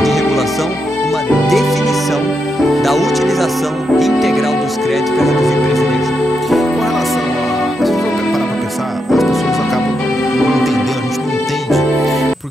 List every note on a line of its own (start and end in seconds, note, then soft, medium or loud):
0.00 1.26 C2 medium
0.00 1.25 C3 medium
0.00 0.99 A3 medium
0.00 0.99 C4 medium
0.00 0.83 D#4 medium
0.00 1.00 D#4 medium
0.00 0.84 G4 loud
0.00 1.00 G4 medium
0.00 1.00 A4 medium
0.89 1.31 A4 loud
1.29 2.56 D2 medium
1.29 2.56 D3 medium
1.29 2.30 G3 medium
1.29 2.30 B3 medium
1.29 2.30 D4 medium
1.29 2.57 D4 medium
1.29 2.31 G4 medium
1.29 2.17 G4 medium
1.29 1.37 A#4 medium
1.29 2.18 B4 loud
1.38 2.34 B4 medium
2.19 2.61 G4 medium
2.58 5.16 D2 medium
2.58 5.16 D3 medium
2.58 3.60 C4 medium
2.58 3.60 D4 medium
2.58 3.60 E4 medium
2.58 3.61 F#4 medium
2.58 3.61 A4 medium
2.62 3.87 C4 medium
2.62 3.87 F#4 medium
2.62 3.59 A4 loud
3.88 4.89 C4 medium
3.88 4.90 D4 medium
3.88 4.90 E4 medium
3.88 4.90 F#4 medium
3.88 4.91 A4 medium
3.93 5.17 A3 medium
3.93 4.78 C4 medium
3.93 4.74 F#4 loud
4.79 6.47 C4 medium
4.79 6.47 F#4 medium
4.79 6.51 A4 loud
5.19 6.46 D2 medium
5.19 6.46 D3 medium
5.19 6.20 C4 medium
5.19 6.20 D4 medium
5.19 6.20 E4 medium
5.19 6.21 F#4 medium
5.19 5.27 B4 medium
5.28 6.24 C5 medium
6.49 9.05 E2 medium
6.49 9.05 E3 medium
6.49 7.50 B3 medium
6.49 7.77 B3 medium
6.49 7.50 D4 medium
6.49 7.77 D4 medium
6.49 7.50 E4 medium
6.49 7.81 F#4 medium
6.49 7.51 G#4 medium
6.49 7.51 B4 medium
7.79 9.06 G#3 medium
7.79 8.79 B3 medium
7.79 9.06 B3 medium
7.79 8.80 D4 medium
7.79 8.80 E4 medium
7.79 8.77 E4 loud
7.79 7.87 F#4 soft
7.79 8.81 D5 medium
7.87 8.83 G#4 medium
9.09 11.65 E2 medium
9.09 11.65 E3 medium
9.09 10.10 G3 medium
9.09 10.36 A3 medium
9.09 10.09 C4 medium
9.09 9.98 C4 medium
9.09 10.10 D4 medium
9.09 9.93 F#4 loud
9.09 10.10 A4 medium
9.09 9.17 A#4 medium
9.18 10.14 B4 medium
9.99 11.23 B3 medium
9.99 11.23 C4 medium
9.99 11.23 G4 loud
10.39 11.39 C3 medium
10.39 11.39 D4 medium
10.39 11.40 G4 medium
10.39 11.40 A4 medium
10.39 10.46 B4 medium
10.47 11.43 C6 medium
11.27 11.69 A4 medium
11.69 12.33 D2 medium
11.69 12.33 D3 medium
11.69 12.33 C4 medium
11.69 12.33 D4 medium
11.69 12.33 E4 medium
11.69 12.33 G4 medium
11.69 12.33 A4 loud
11.69 12.33 A4 medium
11.69 12.33 C5 medium